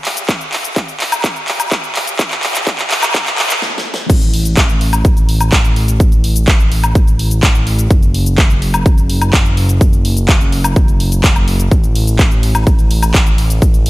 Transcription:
0.05 clap, open hi-hat
0.17 closed hi-hat, shaker
0.29 kick, clap, closed hi-hat, shaker
0.41 closed hi-hat, shaker
0.53 clap, open hi-hat
0.65 closed hi-hat, shaker
0.76 kick, clap, closed hi-hat, shaker
0.88 closed hi-hat, shaker
1.00 clap, open hi-hat
1.12 closed hi-hat, high woodblock, shaker
1.24 kick, clap, closed hi-hat, shaker
1.36 closed hi-hat, shaker
1.48 clap, open hi-hat
1.60 closed hi-hat, high woodblock, shaker
1.72 kick, clap, closed hi-hat, shaker
1.84 closed hi-hat, shaker
1.96 clap, open hi-hat
2.07 closed hi-hat, shaker
2.19 kick, clap, closed hi-hat, shaker
2.31 clap, closed hi-hat, shaker
2.43 clap, open hi-hat
2.55 clap, closed hi-hat, shaker
2.67 kick, clap, closed hi-hat, shaker
2.79 clap, closed hi-hat, shaker
2.91 clap, open hi-hat
3.03 clap, closed hi-hat, high woodblock, shaker
3.14 kick, clap, closed hi-hat, shaker
3.26 clap, closed hi-hat, shaker
3.38 clap, open hi-hat
3.50 clap, closed hi-hat, shaker
3.62 snare
3.78 snare
3.94 snare
4.10 A1, kick, closed hi-hat, crash, shaker
4.22 closed hi-hat, shaker
4.34 open hi-hat
4.45 closed hi-hat, shaker
4.57 kick, clap, closed hi-hat, shaker
4.69 closed hi-hat, shaker
4.81 open hi-hat
4.93 closed hi-hat, high woodblock, shaker
5.05 kick, closed hi-hat, shaker
5.17 closed hi-hat, shaker
5.29 open hi-hat
5.41 closed hi-hat, high woodblock, shaker
5.52 kick, clap, closed hi-hat, shaker
5.64 closed hi-hat, shaker
5.76 open hi-hat
5.88 closed hi-hat, shaker
6.00 kick, closed hi-hat, shaker
6.12 closed hi-hat, shaker
6.24 open hi-hat
6.36 closed hi-hat, shaker
6.48 kick, clap, closed hi-hat, shaker
6.60 closed hi-hat, shaker
6.72 open hi-hat
6.84 closed hi-hat, high woodblock, shaker
6.95 kick, closed hi-hat, shaker
7.07 closed hi-hat, shaker
7.19 open hi-hat
7.31 closed hi-hat, shaker
7.43 kick, clap, closed hi-hat, shaker
7.55 closed hi-hat, shaker
7.67 open hi-hat
7.79 closed hi-hat, shaker
7.91 F#1, kick, closed hi-hat, shaker
8.02 closed hi-hat, shaker
8.14 open hi-hat
8.26 closed hi-hat, shaker
8.38 kick, clap, closed hi-hat, shaker
8.50 closed hi-hat, shaker
8.62 open hi-hat
8.74 closed hi-hat, high woodblock, shaker
8.86 kick, closed hi-hat, shaker
8.98 closed hi-hat, shaker
9.10 open hi-hat
9.22 closed hi-hat, high woodblock, shaker
9.33 kick, clap, closed hi-hat, shaker
9.45 closed hi-hat, shaker
9.57 open hi-hat
9.69 closed hi-hat, shaker
9.81 kick, closed hi-hat, shaker
9.93 closed hi-hat, shaker
10.05 open hi-hat
10.17 closed hi-hat, shaker
10.29 kick, clap, closed hi-hat, shaker
10.41 closed hi-hat, shaker
10.52 open hi-hat
10.64 closed hi-hat, high woodblock, shaker
10.76 kick, closed hi-hat, shaker
10.88 closed hi-hat, shaker
11.00 open hi-hat
11.12 closed hi-hat, shaker
11.24 kick, clap, closed hi-hat, shaker
11.36 closed hi-hat, high woodblock, shaker
11.48 open hi-hat
11.60 closed hi-hat, shaker
11.71 A1, kick, closed hi-hat, shaker
11.84 closed hi-hat, shaker
11.95 open hi-hat, ride
12.07 closed hi-hat, shaker
12.19 kick, clap, closed hi-hat, shaker
12.31 closed hi-hat, shaker
12.43 open hi-hat, ride
12.55 closed hi-hat, high woodblock, shaker
12.67 kick, closed hi-hat, shaker
12.79 closed hi-hat, shaker
12.91 open hi-hat, ride
13.03 closed hi-hat, high woodblock, shaker
13.14 kick, clap, closed hi-hat, shaker
13.26 closed hi-hat, shaker
13.38 open hi-hat, ride
13.50 closed hi-hat, shaker
13.62 kick, closed hi-hat, shaker
13.74 closed hi-hat, shaker
13.86 open hi-hat, ride

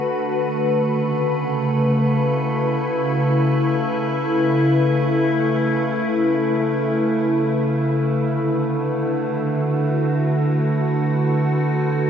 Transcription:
Already playing: D3 A3 F#4 B4
0.69 C#3
2.06 E4
8.20 D3
9.15 F#4

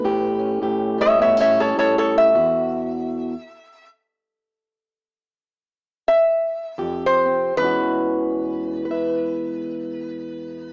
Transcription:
Already playing: B4
0.04 A2 G4
0.39 C#4
0.62 A2 G4
0.98 G3 C#5 E5
1.19 A2 B3 C#5 E5
1.37 C#4 C#5
1.41 E5
1.55 G3
1.60 A4 C#5
1.77 A2 A4 C#5
1.98 A4 C#5
2.18 E5
2.34 E2 F#4
6.08 E5
6.78 F2 G4
7.06 C5
7.25 C4
7.56 E2 E3 B4
7.61 G#3 C#4 F#4
8.85 B4
8.91 E5

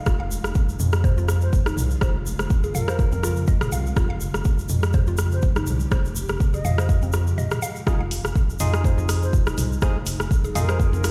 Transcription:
Already playing: F3 G#3
0.06 F1 C#3 F4, kick, cross-stick, shaker
0.20 F5
0.31 shaker
0.44 F1, cross-stick, shaker
0.55 kick, shaker
0.69 shaker
0.80 F2, mid tom, shaker
0.92 cross-stick, shaker
1.04 C5, kick, mid tom, shaker
1.18 F2 F4, shaker
1.28 cross-stick, shaker
1.41 C5, shaker
1.53 F1, kick, shaker
1.66 D#4, cross-stick, shaker
1.77 C2, mid tom, shaker
1.91 shaker
2.01 F1 C5, kick, cross-stick, shaker
2.26 shaker
2.39 F1, cross-stick, shaker
2.50 kick, shaker
2.64 G#4, shaker
2.75 F2 A#4 F5, mid tom, shaker
2.88 C5, cross-stick, shaker
2.99 kick, shaker
3.12 F2 C4 A#4, shaker
3.23 F4, cross-stick, shaker
3.36 shaker
3.47 F1 D#5, kick, shaker
3.61 G#4, cross-stick, mid tom, shaker
3.72 C2 F5, shaker
3.86 shaker
3.96 F1 F4 G4, kick, cross-stick, shaker
4.10 F5
4.21 shaker
4.34 F1, cross-stick, shaker
4.45 kick, shaker
4.58 shaker
4.69 F2, mid tom, shaker
4.83 cross-stick, shaker
4.93 C5, kick, mid tom, shaker
5.07 F2 F4, shaker
5.17 cross-stick, shaker
5.32 C5, shaker
5.42 F1, kick, shaker
5.56 D#4, cross-stick, shaker
5.67 C2, mid tom, shaker
5.80 shaker
5.91 F1 C5, kick, cross-stick, shaker
6.05 shaker
6.16 shaker
6.28 F1, cross-stick, shaker
6.40 kick, shaker
6.54 G#4 D#5, shaker
6.65 F2 F5, mid tom, shaker
6.78 C5, cross-stick, shaker
6.89 kick, shaker
7.02 F2 C4, shaker
7.13 F4, cross-stick, shaker
7.27 shaker
7.38 D#5, mid tom, shaker
7.51 G#4, cross-stick, mid tom, shaker
7.62 F5, shaker
7.76 shaker
7.87 F1 C3 F3 G#3 D#4 F4 G#4, kick, cross-stick, shaker
8.01 F5
8.11 open hi-hat, shaker
8.25 F1, cross-stick, shaker
8.36 kick, shaker
8.50 shaker
8.59 F2 D#4 F4 G#4, mid tom, open hi-hat, shaker
8.74 cross-stick, shaker
8.84 C5, kick, mid tom, shaker
8.98 F2 F4, shaker
9.09 cross-stick, open hi-hat, shaker
9.23 C5, shaker
9.33 F1, kick, shaker
9.47 D#4, cross-stick, shaker
9.58 C2, mid tom, open hi-hat, shaker
9.72 shaker
9.82 F1 D#4 F4 G#4 C5, kick, cross-stick, shaker
10.06 open hi-hat, shaker
10.20 F1, cross-stick, shaker
10.31 kick, shaker
10.44 G#4, shaker
10.55 F2 D#4 F4 G#4 A#4 F5, mid tom, open hi-hat, shaker
10.69 C5, cross-stick, shaker
10.80 kick, shaker
10.93 F2 C4 A#4, shaker
11.04 F4, cross-stick, open hi-hat, shaker

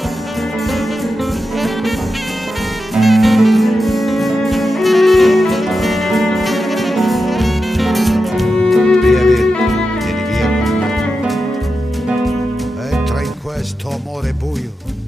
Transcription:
0.04 E2 D4
0.53 E3 A3
1.02 C#4
1.09 D4
1.15 C#4
1.50 E3 A3
1.99 E2
2.47 E3 G#3
2.94 A2 A3
3.38 E3 A3
3.61 B3
3.83 C#4
4.29 E3 A3
4.77 F#4
5.23 E3 A3
5.45 E4
5.64 F#2 D4
6.09 F#3 A3
6.50 C#4
6.94 F#3 A3 B3
7.36 A3
7.85 F#3 A3
8.29 F#2 F#4
8.75 A3 B3
9.55 A3 E4
9.59 B3
9.97 D4
10.41 A3 B3
10.61 E4
10.82 E2 D4
11.05 C#4
11.23 G#3 B3
11.45 C#4
11.66 B3
12.07 G#3 B3
12.92 G#3 B3

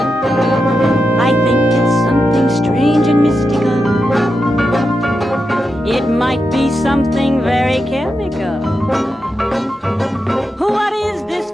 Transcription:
Already playing: D#5 G5
0.23 A#1 G3 D#4 C5
0.82 D#4
1.45 F3 D4 G5
2.11 G3 A#4
2.80 G#3 C4 G#4
3.49 G4
4.19 A#3 D4 F4 F5
5.66 D#2 G3 A#3 D#4 D#5

